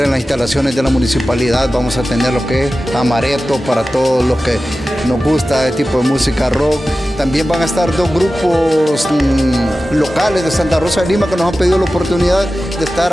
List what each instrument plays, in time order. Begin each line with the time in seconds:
Already playing: fm bass E2, ambient pad C3 G3 D4 E4
0.05 kick, closed hi-hat, udu, shaker
0.20 closed hi-hat, shaker
0.38 shaker
0.54 kick
0.71 closed hi-hat, shaker
0.87 fm bass C2, closed hi-hat, shaker
1.05 shaker
1.20 finger snap, udu
1.38 closed hi-hat, shaker
1.53 fm bass G1, ambient pad G3 A#4 A5, kora G4, kick, closed hi-hat, shaker
1.72 shaker
2.05 closed hi-hat, shaker
2.20 kora G4, finger snap, closed hi-hat, shaker
2.39 shaker
2.54 fm bass A#1, kora D5, kick
2.71 kora F5, kick, closed hi-hat, udu, shaker
2.87 kora A#4, closed hi-hat, shaker
3.05 shaker
3.20 kora D5, kick
3.38 closed hi-hat, shaker
3.53 closed hi-hat, shaker
3.72 kora G4, shaker
3.87 finger snap
4.05 closed hi-hat, shaker
4.20 fm bass D2, ambient pad D3 A3 F4, kora G4, closed hi-hat, shaker
4.39 shaker
4.72 closed hi-hat, shaker
4.87 kora G4, finger snap, closed hi-hat, shaker
5.05 shaker
5.20 kora D5, kick
5.38 kora F5, kick, closed hi-hat, udu, shaker
5.53 kora A4, closed hi-hat, shaker
5.72 shaker
5.87 kora G4, kick
6.05 kora D5, closed hi-hat, shaker
6.20 fm bass A1, closed hi-hat, shaker
6.38 kora F5, shaker
6.53 fm bass D1, finger snap, udu
6.72 closed hi-hat, shaker
6.87 fm bass G1, ambient pad G3 A#3 D4 A5, kora G4, clarinet G4, kick, closed hi-hat, shaker
7.05 shaker
7.21 clarinet A4
7.38 closed hi-hat, shaker
7.53 kora G4, finger snap, closed hi-hat, shaker
7.72 shaker
7.87 kora D5, kick
8.05 kora F5, kick, closed hi-hat, udu, shaker
8.20 kora A#4, clarinet A#4, closed hi-hat, shaker
8.38 shaker
8.53 kora D5, kick
8.72 closed hi-hat, shaker
8.87 clarinet D5, closed hi-hat, shaker
9.05 kora G4, shaker
9.20 fm bass C2, clarinet C5, finger snap
9.38 closed hi-hat, shaker
9.53 ambient pad C3 E4, kora G4, closed hi-hat, shaker
9.72 shaker
10.04 closed hi-hat, shaker
10.20 kora G4, finger snap, closed hi-hat, shaker
10.38 shaker
10.54 fm bass E2, kora D5, kick
10.71 kora E5, kick, closed hi-hat, udu, shaker
10.87 kora A#4, closed hi-hat, shaker
11.05 shaker
11.20 kora D5, kick
11.38 closed hi-hat, shaker
11.53 fm bass C2, closed hi-hat, shaker
11.72 kora G4, shaker
11.86 finger snap, udu
12.05 closed hi-hat, shaker
12.20 fm bass G1, clarinet F4, kora G4, ambient pad A#4 A5, kick, closed hi-hat, shaker
12.39 shaker
12.54 clarinet G4
12.72 closed hi-hat, shaker
12.87 kora G4, finger snap, closed hi-hat, shaker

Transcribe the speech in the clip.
en las instalaciones de la municipalidad, vamos a tener lo que es Amareto para todos los que nos gusta el tipo de música rock. También van a estar dos grupos mm, locales de Santa Rosa de Lima que nos han pedido la oportunidad de estar